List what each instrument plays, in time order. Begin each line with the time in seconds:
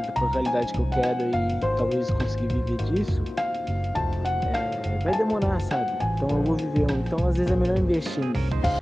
Already playing: tine electric piano G#3 C#4 D#4 F4 C5, grand piano F5
0.04 closed hi-hat
0.16 fingered electric bass C2, grand piano A#5, closed hi-hat
0.33 closed hi-hat
0.45 tine electric piano F3 G#3 C#4 D#4 C5, grand piano G#5, closed hi-hat
0.62 muted fingered electric bass stroke, closed hi-hat
0.74 fingered electric bass C2, kick, closed hi-hat
0.92 grand piano F#5, closed hi-hat
1.03 cross-stick, closed hi-hat
1.20 closed hi-hat
1.33 fingered electric bass F#1, grand piano F5, closed hi-hat
1.50 closed hi-hat
1.62 fingered electric bass G#1, tine electric piano A#3 D#4 F4 F#4 C5, grand piano C5, closed hi-hat
1.79 closed hi-hat
1.91 closed hi-hat
2.08 fingered electric bass G#1, kick, closed hi-hat
2.20 cross-stick, closed hi-hat
2.38 closed hi-hat
2.50 fingered electric bass A#1, kick, closed hi-hat
2.67 closed hi-hat
2.79 fingered electric bass G#1, tine electric piano A#3 D#4 F4 F#4 C5, closed hi-hat
2.96 closed hi-hat
3.08 fingered electric bass F#1, kick, closed hi-hat
3.26 closed hi-hat
3.37 grand piano F5, cross-stick, closed hi-hat
3.54 closed hi-hat
3.67 fingered electric bass F#1, closed hi-hat
3.84 closed hi-hat
3.95 fingered electric bass F1, tine electric piano A3 D#4 F4 F#4 C5, grand piano A5, kick, closed hi-hat
4.13 closed hi-hat
4.25 grand piano F#5, closed hi-hat
4.42 kick, closed hi-hat
4.54 grand piano F5, cross-stick, closed hi-hat
4.72 closed hi-hat
4.84 fingered electric bass F#1, closed hi-hat
5.01 closed hi-hat
5.08 tine electric piano A3, grand piano G#5
5.12 tine electric piano D#4 F4 F#4 B4, grand piano A5, closed hi-hat
5.19 tine electric piano C5
5.30 muted fingered electric bass stroke, closed hi-hat
5.42 fingered electric bass F#1, kick, closed hi-hat
5.59 closed hi-hat
5.71 grand piano F#5, cross-stick, closed hi-hat
5.88 closed hi-hat
6.00 fingered electric bass A1, grand piano G#5, closed hi-hat
6.17 closed hi-hat
6.29 fingered electric bass A#1, tine electric piano A#3 C#4 F4 G#4 A#4, closed hi-hat
6.36 tine electric piano C5
6.46 closed hi-hat
6.59 closed hi-hat
6.76 fingered electric bass A#1, kick, closed hi-hat
6.89 cross-stick, closed hi-hat
7.06 cross-stick, closed hi-hat
7.18 fingered electric bass C2, kick, closed hi-hat
7.35 closed hi-hat
7.45 fingered electric bass A#1, tine electric piano A#3 C#4 F4 G#4 C5, kick, closed hi-hat
7.65 closed hi-hat
7.76 fingered electric bass G#1, kick, closed hi-hat
7.94 closed hi-hat
8.05 clean electric guitar G#3 F4, snare, closed hi-hat
8.22 clean electric guitar C4 G#4, closed hi-hat
8.35 fingered electric bass C2, clean electric guitar C#4 A#4, mid tom, open hi-hat
8.51 clean electric guitar D#4 C5, closed hi-hat, floor tom
8.63 fingered electric bass C#2, tine electric piano C#4 D#4 F4 G#4 C5, string section C5 C6, grand piano F5, kick, closed hi-hat, crash